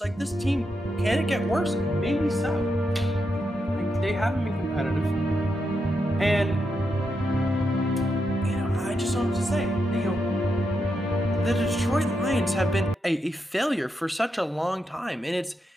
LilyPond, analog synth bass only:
\new Staff \with { instrumentName = "Analog synth bass" } { \clef bass \time 4/4 \key g \minor \tempo 4 = 111 g,16 g16 g,16 g,16 g,16 g,16 g,16 g,16 g,16 g16 g16 g,16 g16 g,16 g,16 g,16 | g,16 g16 g,16 g,16 g,16 g,16 g,16 g,16 g,16 g16 g16 g,16 g16 g,16 g,16 g,16 | g,16 g16 g,16 g,16 g,16 g,16 g,16 g,16 g,16 g16 g16 g,16 g16 g,16 g,16 g,16 | g,16 g16 g,16 g,16 g,16 g,16 g,16 g,16 g,16 g16 g16 g,16 g16 g,16 g,16 g,16 |
g,16 g16 g,16 g,16 g,16 g,16 g,16 g,16 g,16 g16 g16 g,16 g16 g,16 g,16 g,16 | g,16 g16 g,16 g,16 g,16 g,16 g,16 g,16 g,16 g16 g16 g,16 g16 g,16 g,16 g,16 | }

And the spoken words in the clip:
Like, this team, can it get worse? Maybe so. Like, they haven't been competitive. And you know, I just don't what to say. You know, the Detroit Lions have been a, a, failure for such a long time, and it's